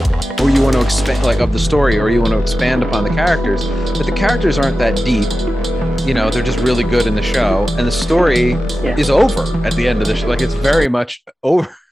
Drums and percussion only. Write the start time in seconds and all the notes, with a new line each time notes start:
0.05 kick, closed hi-hat
0.13 cross-stick
0.22 closed hi-hat, tambourine
0.30 cross-stick
0.39 snare, closed hi-hat
0.56 cross-stick, snare, closed hi-hat, open hi-hat, tambourine
0.64 closed hi-hat
0.73 snare, closed hi-hat
0.81 cross-stick, snare, closed hi-hat
0.90 closed hi-hat, tambourine
0.98 snare, closed hi-hat
1.07 snare, closed hi-hat
1.15 snare, closed hi-hat, tambourine
1.24 closed hi-hat, tambourine
1.32 closed hi-hat, tambourine
1.41 closed hi-hat
1.58 tambourine
1.74 closed hi-hat
1.83 closed hi-hat
1.91 closed hi-hat, tambourine
2.00 snare
2.08 closed hi-hat
2.25 closed hi-hat, tambourine
2.42 closed hi-hat
2.51 tambourine
2.59 snare, tambourine
2.68 snare, tambourine
2.76 snare, closed hi-hat
2.85 snare, closed hi-hat
2.93 tambourine
3.10 closed hi-hat
3.27 closed hi-hat, open hi-hat, tambourine
3.35 closed hi-hat
3.44 closed hi-hat
3.61 closed hi-hat, tambourine
3.69 snare
3.78 closed hi-hat
3.86 tambourine
3.95 closed hi-hat, tambourine
4.03 tambourine
4.12 closed hi-hat
4.29 closed hi-hat, tambourine
4.46 closed hi-hat
4.54 closed hi-hat
4.63 closed hi-hat, tambourine
4.71 snare
4.80 closed hi-hat
4.96 closed hi-hat, tambourine
5.14 closed hi-hat
5.22 tambourine
5.30 closed hi-hat, tambourine
5.39 tambourine
5.47 closed hi-hat
5.64 closed hi-hat, tambourine
5.81 closed hi-hat
5.98 closed hi-hat, open hi-hat, tambourine
6.07 closed hi-hat
6.15 snare, closed hi-hat
6.20 snare, closed hi-hat
6.24 snare, closed hi-hat
6.28 snare, closed hi-hat
6.32 closed hi-hat, tambourine
6.41 snare
6.49 snare, closed hi-hat
6.58 snare, closed hi-hat, tambourine
6.66 snare, closed hi-hat, tambourine
6.75 closed hi-hat, tambourine
6.83 closed hi-hat
7.00 closed hi-hat, tambourine
7.17 closed hi-hat
7.25 closed hi-hat
7.34 closed hi-hat, tambourine
7.42 snare
7.51 closed hi-hat
7.68 closed hi-hat, tambourine
7.85 closed hi-hat
7.93 tambourine
8.02 snare, closed hi-hat, tambourine
8.10 snare, closed hi-hat, tambourine
8.18 snare, closed hi-hat
8.27 snare, closed hi-hat
8.35 closed hi-hat, tambourine
8.52 closed hi-hat
8.69 closed hi-hat, open hi-hat, tambourine
8.78 closed hi-hat
8.86 closed hi-hat
9.03 closed hi-hat, tambourine
9.12 snare
9.20 closed hi-hat
9.29 tambourine
9.37 closed hi-hat, tambourine
9.46 tambourine
9.54 closed hi-hat
9.71 closed hi-hat, tambourine
9.88 closed hi-hat
9.96 closed hi-hat
10.05 closed hi-hat, tambourine
10.13 snare
10.22 closed hi-hat
10.39 closed hi-hat, tambourine
10.56 closed hi-hat
10.64 tambourine
10.73 tambourine
10.81 tambourine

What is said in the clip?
or you want to expand like of the story or you want to expand upon the characters but the characters aren't that deep you know they're just really good in the show and the story yeah. is over at the end of the show like it's very much over